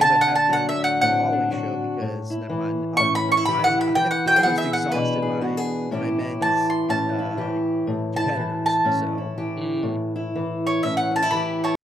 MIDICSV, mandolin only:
0, 0, Header, 1, 2, 480
1, 0, Start_track
1, 0, Tempo, 491400
1, 29, Time_signature, 4, 2, 24, 8
1, 11481, End_track
2, 0, Start_track
2, 0, Title_t, "Mandolin"
2, 0, Program_c, 0, 25
2, 11, Note_on_c, 0, 81, 108
2, 175, Note_off_c, 0, 81, 0
2, 208, Note_on_c, 0, 78, 103
2, 342, Note_off_c, 0, 78, 0
2, 346, Note_on_c, 0, 81, 85
2, 503, Note_off_c, 0, 81, 0
2, 516, Note_on_c, 0, 78, 84
2, 668, Note_off_c, 0, 78, 0
2, 672, Note_on_c, 0, 76, 85
2, 816, Note_off_c, 0, 76, 0
2, 820, Note_on_c, 0, 78, 94
2, 979, Note_off_c, 0, 78, 0
2, 991, Note_on_c, 0, 78, 98
2, 1455, Note_off_c, 0, 78, 0
2, 2900, Note_on_c, 0, 85, 110
2, 3057, Note_off_c, 0, 85, 0
2, 3079, Note_on_c, 0, 83, 98
2, 3227, Note_off_c, 0, 83, 0
2, 3239, Note_on_c, 0, 85, 96
2, 3371, Note_off_c, 0, 85, 0
2, 3375, Note_on_c, 0, 83, 88
2, 3534, Note_off_c, 0, 83, 0
2, 3555, Note_on_c, 0, 78, 101
2, 3704, Note_off_c, 0, 78, 0
2, 3720, Note_on_c, 0, 83, 77
2, 3858, Note_off_c, 0, 83, 0
2, 3861, Note_on_c, 0, 79, 87
2, 4008, Note_off_c, 0, 79, 0
2, 4012, Note_on_c, 0, 78, 96
2, 4172, Note_off_c, 0, 78, 0
2, 4176, Note_on_c, 0, 79, 100
2, 4326, Note_off_c, 0, 79, 0
2, 4330, Note_on_c, 0, 78, 82
2, 4467, Note_off_c, 0, 78, 0
2, 4471, Note_on_c, 0, 76, 95
2, 4619, Note_off_c, 0, 76, 0
2, 4623, Note_on_c, 0, 78, 91
2, 4796, Note_off_c, 0, 78, 0
2, 4802, Note_on_c, 0, 71, 94
2, 5276, Note_off_c, 0, 71, 0
2, 6273, Note_on_c, 0, 81, 81
2, 6539, Note_off_c, 0, 81, 0
2, 6543, Note_on_c, 0, 84, 68
2, 6731, Note_off_c, 0, 84, 0
2, 6740, Note_on_c, 0, 81, 78
2, 7486, Note_off_c, 0, 81, 0
2, 7974, Note_on_c, 0, 81, 80
2, 8448, Note_off_c, 0, 81, 0
2, 8458, Note_on_c, 0, 81, 83
2, 9868, Note_off_c, 0, 81, 0
2, 10418, Note_on_c, 0, 73, 80
2, 10578, Note_off_c, 0, 73, 0
2, 10579, Note_on_c, 0, 76, 77
2, 10711, Note_off_c, 0, 76, 0
2, 10715, Note_on_c, 0, 78, 72
2, 10886, Note_off_c, 0, 78, 0
2, 10900, Note_on_c, 0, 81, 85
2, 11040, Note_off_c, 0, 81, 0
2, 11044, Note_on_c, 0, 83, 74
2, 11367, Note_off_c, 0, 83, 0
2, 11367, Note_on_c, 0, 73, 65
2, 11375, Note_on_c, 0, 81, 62
2, 11481, Note_off_c, 0, 73, 0
2, 11481, Note_off_c, 0, 81, 0
2, 11481, End_track
0, 0, End_of_file